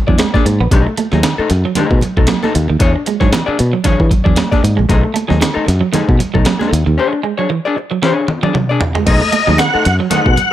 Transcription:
0.07 E2 F#3 D4 G#4 D5, kick
0.18 G#3, muted hollow-body jazz guitar stroke, snare, closed hi-hat, high conga
0.34 D4 G#4 D5, kick, snare, high conga
0.46 G#2, muted hollow-body jazz guitar stroke, muted clean electric guitar stroke, closed hi-hat
0.60 A#1 B3, muted hollow-body jazz guitar stroke
0.71 B1 A3 D#4 G#4, kick, closed hi-hat, muted conga
0.87 muted clean electric guitar stroke, muted hollow-body jazz guitar stroke
0.97 A3, muted hollow-body jazz guitar stroke, closed hi-hat, muted conga
1.12 D#2 F#3 A3 D#4 G#4, snare
1.23 D#3, muted hollow-body jazz guitar stroke, snare, closed hi-hat, high conga
1.38 A3 D#4 A4, muted fingered electric bass stroke
1.50 F#2, muted clean electric guitar stroke, muted hollow-body jazz guitar stroke, snare, closed hi-hat
1.65 F#3, muted hollow-body jazz guitar stroke
1.75 D#3 A3 D#4 G#4, muted fingered electric bass stroke, snare, closed hi-hat, muted conga, low conga
1.91 B2, kick
2.01 muted hollow-body jazz guitar stroke, muted clean electric guitar stroke, closed hi-hat, low conga
2.17 B1 F#3 A3 D#4 A4, kick
2.27 F#3, muted hollow-body jazz guitar stroke, snare, closed hi-hat, high conga
2.43 A3 D#4 A4, snare, high conga
2.54 D#2, muted hollow-body jazz guitar stroke, muted clean electric guitar stroke, closed hi-hat
2.68 D#2 D#3, muted hollow-body jazz guitar stroke
2.79 E2 D4 G#4 C#5, kick, closed hi-hat, muted conga
2.94 muted hollow-body jazz guitar stroke, muted clean electric guitar stroke
3.06 G#3, muted hollow-body jazz guitar stroke, closed hi-hat, muted conga
3.20 G#2 F#3 D4 G#4 C#5, kick, snare
3.31 E3, muted hollow-body jazz guitar stroke, snare, closed hi-hat, high conga
3.46 D4 G#4 D5, muted fingered electric bass stroke
3.59 B2, muted clean electric guitar stroke, muted hollow-body jazz guitar stroke, closed hi-hat
3.73 F#3, muted hollow-body jazz guitar stroke
3.84 E3 D4 G#4 C#5, muted fingered electric bass stroke, kick, snare, closed hi-hat, muted conga, low conga
4.00 E3, kick
4.10 muted hollow-body jazz guitar stroke, muted clean electric guitar stroke, kick, closed hi-hat, muted conga, low conga
4.24 E2 F#3 D4 G#4 D5, kick
4.36 F#3, muted hollow-body jazz guitar stroke, snare, closed hi-hat, high conga
4.51 D4 G#4 D5, kick, snare, high conga
4.63 G#2, muted hollow-body jazz guitar stroke, muted clean electric guitar stroke, closed hi-hat
4.77 A#1 G#3, muted hollow-body jazz guitar stroke
4.89 B1 A3 D#4 G#4, kick, closed hi-hat, muted conga
5.03 muted clean electric guitar stroke, muted hollow-body jazz guitar stroke
5.14 A3, muted hollow-body jazz guitar stroke, closed hi-hat, muted conga
5.28 D#2 F#3 A3 D#4 G#4, snare
5.40 D#3, muted hollow-body jazz guitar stroke, snare, closed hi-hat, high conga
5.54 A3 D#4 A4, muted fingered electric bass stroke
5.66 F#2, muted hollow-body jazz guitar stroke, muted clean electric guitar stroke, snare, closed hi-hat
5.81 F#3, muted hollow-body jazz guitar stroke
5.92 D#3 A3 D#4 G#4, muted fingered electric bass stroke, snare, closed hi-hat, muted conga, low conga
6.09 B2, kick
6.19 muted hollow-body jazz guitar stroke, muted clean electric guitar stroke, closed hi-hat, low conga
6.34 B1 F#3 A3 D#4 A4, kick
6.45 F#3, muted hollow-body jazz guitar stroke, snare, closed hi-hat, high conga
6.59 A3 D#4 A4, snare, high conga
6.71 D#2, muted clean electric guitar stroke, muted hollow-body jazz guitar stroke, closed hi-hat
6.86 D#2 D#3, muted hollow-body jazz guitar stroke
6.98 D4 G#4 C#5
7.12 muted hollow-body jazz guitar stroke, muted clean electric guitar stroke
7.23 G#3, muted hollow-body jazz guitar stroke
7.38 F#3 D4 G#4 C#5
7.50 E3, muted hollow-body jazz guitar stroke
7.65 D4 G#4 D5
7.76 muted clean electric guitar stroke, muted hollow-body jazz guitar stroke
7.91 F#3, muted hollow-body jazz guitar stroke
8.02 E3 D4 G#4 C#5, snare
8.28 muted clean electric guitar stroke, muted hollow-body jazz guitar stroke, high tom
8.43 F#3 D4 G#4 D5, high tom
8.54 F#3, muted hollow-body jazz guitar stroke, mid tom
8.69 D4 G#4 D5
8.80 muted clean electric guitar stroke, muted hollow-body jazz guitar stroke, floor tom
8.95 G#3, muted hollow-body jazz guitar stroke, floor tom
9.06 B1 A3 D#4 G#4 D#5, kick, closed hi-hat, crash, muted conga
9.21 muted clean electric guitar stroke, muted hollow-body jazz guitar stroke
9.32 A3, muted hollow-body jazz guitar stroke, closed hi-hat, muted conga
9.47 D#2 F#3 A3 D#4 G#4, snare
9.58 D#3 F#5, muted hollow-body jazz guitar stroke, snare, closed hi-hat, high conga
9.74 A3 D#4 A4, muted fingered electric bass stroke
9.85 F#2 F#5, muted clean electric guitar stroke, muted hollow-body jazz guitar stroke, snare, closed hi-hat
10.00 F#3, muted hollow-body jazz guitar stroke
10.10 D#3 A3 D#4 G#4 F#5, muted fingered electric bass stroke, snare, closed hi-hat, muted conga, low conga
10.26 B2, kick
10.37 muted clean electric guitar stroke, closed hi-hat, muted conga, low conga

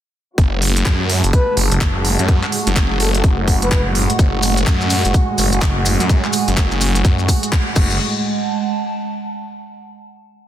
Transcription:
0.38 F#1 A2 G#3 F#4, kick, closed hi-hat
0.56 A5
0.62 open hi-hat
0.76 F#5, closed hi-hat
0.86 F#2, kick, clap, closed hi-hat
1.09 open hi-hat
1.24 F#1, closed hi-hat
1.33 B4, kick, closed hi-hat
1.57 F#1, open hi-hat
1.72 F#1, closed hi-hat
1.81 kick, clap, closed hi-hat
2.05 open hi-hat
2.19 F#2, closed hi-hat
2.28 kick, closed hi-hat
2.43 clap
2.52 open hi-hat
2.67 F#1, closed hi-hat
2.76 kick, clap, closed hi-hat
2.91 F#1
3.00 A4, open hi-hat
3.15 A4, closed hi-hat
3.24 F#1, kick, closed hi-hat
3.48 kick, open hi-hat
3.62 F#1 B4, closed hi-hat
3.71 B4, kick, clap, closed hi-hat
3.95 open hi-hat
4.10 closed hi-hat
4.19 F#1 G#3 G#5, kick, closed hi-hat, maracas
4.43 open hi-hat, maracas
4.57 closed hi-hat, maracas
4.67 F#2, kick, clap, closed hi-hat, maracas
4.81 maracas
4.90 open hi-hat, maracas
5.05 F#1, closed hi-hat, maracas
5.14 kick, closed hi-hat, maracas
5.38 F#1, open hi-hat, maracas
5.52 F#1, closed hi-hat, maracas
5.61 kick, clap, closed hi-hat, maracas
5.86 open hi-hat, maracas
6.00 F#2, closed hi-hat, maracas
6.09 kick, closed hi-hat, maracas
6.25 clap
6.33 open hi-hat, maracas
6.48 F#1, closed hi-hat, maracas
6.57 kick, clap, closed hi-hat, maracas
6.71 F#1, maracas
6.81 open hi-hat, maracas
6.95 closed hi-hat, maracas
7.04 F#2, kick, closed hi-hat, maracas
7.19 maracas
7.28 kick, open hi-hat, maracas
7.43 closed hi-hat, maracas
7.52 kick, clap, closed hi-hat, maracas
7.76 F#1 A2 G#3 F#4, kick, crash, maracas
7.85 F#5
7.91 maracas
8.16 A5

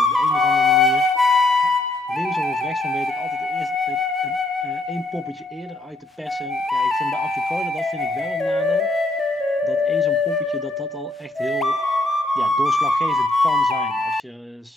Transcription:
0.06 C#6
0.15 B5
0.24 C#6
0.32 F#5
1.17 B5
2.09 G5
2.16 A5
2.25 G5
2.34 A5
2.43 G5
2.53 A5
2.61 G5
2.72 A5
2.81 G5
3.09 F#5
6.25 F#5
6.48 G5
6.69 B5
6.91 A5
7.13 G5
7.78 E5
7.97 F#5
8.19 E5
8.40 C#5
8.60 D5
8.80 E5
9.19 D5
9.40 C#5
9.59 D5
11.36 E5
11.62 D6
11.83 C#6
12.06 D6
12.26 C#6
12.66 D6
12.88 C#6
13.08 B5
13.30 C#6
13.48 B5
13.71 G5
13.91 A5

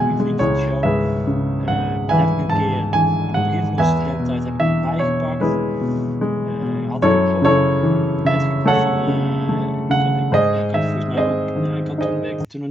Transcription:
Already playing: E2 B2 E3 G#3 E5 F#5 G#5
0.20 G#3
0.39 C#2 E4 G#4 C#5
0.83 G#2 G#4 B4 E5
1.27 C#3
1.68 G#2 F#5
2.09 E3 B4 E5 G#5
2.50 G#2 A5
2.93 E3 G#5
3.34 G#2 F#5
3.78 E2 B4 E5 G#5
4.19 B2
4.60 E3 E5
4.99 B2 C#5
5.41 G#3 E4 G#4 B4
5.81 B2
6.21 G#3
6.62 B2
7.02 F#2 E4 A4 C#5
7.42 C#3 E4 A4 C#5
7.83 E3
8.25 C#3 E5
8.66 A3 A4 C#5 F#5
9.07 C#3
9.49 A3
9.90 C#3 F#5
10.32 G#2 G#4 C5 D#5
10.74 D#3 E5
11.14 C4 G#4 C5 D#5
11.56 D#3
11.98 D#4 G#4 C5 D#5
12.40 D#3

